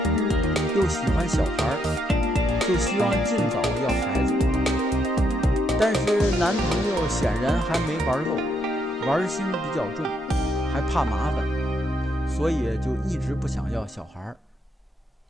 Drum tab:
CC |----------------|----------------|----------------|----------------|
HH |xxxxxxxxxxxxxxox|xxxxxxxxxxxxxxox|xxxxxxxxxxxxxxxx|xxxxxxxxxxxxxxxx|
SD |----o-------o---|----o-------o---|----o-------oooo|----o-------o---|
BD |--o-----o-o-----|o-o-------------|--o-----o-o-----|o-------o-o-----|

CC |----------------|x---------------|----------------|
HH |----------------|----------------|----------------|
SD |----------------|------r---------|----------------|
BD |----------------|o---------------|----------------|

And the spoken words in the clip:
又喜欢小孩儿，就希望尽早要孩子。但是男朋友显然还没玩够，玩心比较重，还怕麻烦，所以就一直不想要小孩儿。